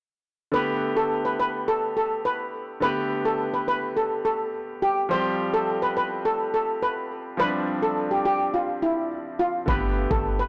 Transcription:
0.52 grand piano D3 A3 B3, steel pan B4
0.56 grand piano G4
0.97 steel pan A4
1.25 steel pan B4
1.40 steel pan B4
1.68 steel pan A4
1.97 steel pan A4
2.25 steel pan B4
2.80 grand piano D3 A3 B3, steel pan B4
2.85 grand piano G4
3.25 steel pan A4
3.54 steel pan B4
3.68 steel pan B4
3.97 steel pan A4
4.25 steel pan A4
4.82 steel pan G4
5.09 grand piano F3 G3 C4, steel pan C5
5.13 grand piano G4
5.54 steel pan A4
5.82 steel pan B4
5.97 steel pan B4
6.25 steel pan A4
6.54 steel pan A4
6.83 steel pan B4
7.37 grand piano F3 G3 C4, steel pan B4
7.42 grand piano D4
7.83 steel pan A4
8.11 steel pan G4
8.25 steel pan G4
8.54 steel pan F4
8.82 steel pan E4
9.39 steel pan F4
9.66 808-style bass G1, grand piano D3 A3 B3, steel pan B4, kick
9.70 grand piano G4
10.11 808-style bass G1, steel pan A4, kick
10.39 steel pan B4

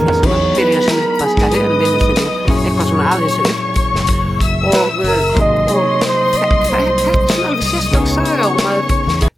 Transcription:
Already playing: tine electric piano E3 B3 C#4 D#4 G#4, clean electric guitar B3 G#4, flugelhorn A#4
0.08 floor tom
0.21 fingered electric bass E2, tine electric piano F#3 B3 D#4, string section B3 B5, kick, crash
0.25 tine electric piano E4 F#4, flugelhorn C#5
0.33 tine electric piano G#4
0.55 flugelhorn B4, closed hi-hat
0.72 closed hi-hat
0.88 flugelhorn A#4, snare, closed hi-hat
1.19 flugelhorn G#4, muted fingered electric bass stroke, closed hi-hat
1.37 fingered electric bass G#2, kick, snare
1.52 flugelhorn B4, string section D#5 D#6, closed hi-hat
1.85 closed hi-hat
2.01 kick
2.16 snare, closed hi-hat
2.45 fingered electric bass F#2, tine electric piano A#2 F#3 C#4, string section C#5 C#6, kick, open hi-hat
2.49 tine electric piano E4 G#4
2.80 closed hi-hat
3.11 closed hi-hat
3.28 closed hi-hat
3.45 snare, closed hi-hat
3.76 muted fingered electric bass stroke, kick, closed hi-hat
3.94 fingered electric bass F#1, snare
4.07 kick, closed hi-hat
4.40 string section E5 E6, kick, closed hi-hat
4.72 flugelhorn B4, snare, closed hi-hat
5.04 fingered electric bass F#1, flugelhorn A#4, open hi-hat
5.35 fingered electric bass G#1, tine electric piano C3 F#3 A#3 D#4, string section D#5 C6, kick, closed hi-hat
5.40 tine electric piano G#4, flugelhorn D#5
5.68 closed hi-hat
5.74 flugelhorn C#5
6.01 snare, closed hi-hat
6.06 flugelhorn C5
6.33 muted fingered electric bass stroke, closed hi-hat
6.38 flugelhorn D#5
6.50 fingered electric bass C2, kick
6.64 closed hi-hat
6.70 flugelhorn C5
6.98 closed hi-hat
7.14 kick
7.29 string section D#5 D#6, snare, closed hi-hat
7.61 fingered electric bass C2, open hi-hat
7.91 fingered electric bass C#2, tine electric piano C#3 B3 C#4 D#4, string section C#5 C#6, kick, closed hi-hat
7.97 tine electric piano G#4
8.25 closed hi-hat
8.43 closed hi-hat
8.58 snare, closed hi-hat
8.89 muted fingered electric bass stroke, kick, closed hi-hat
9.07 fingered electric bass E2, snare
9.21 string section B3 B5, clean electric guitar G#4 E5, kick, closed hi-hat

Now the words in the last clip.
þar sem hann byrjar sem uppvaskari en vinnu sér nú eitthvað svona aðeins upp. Já og, og þetta er svona alveg sérstök saga og maður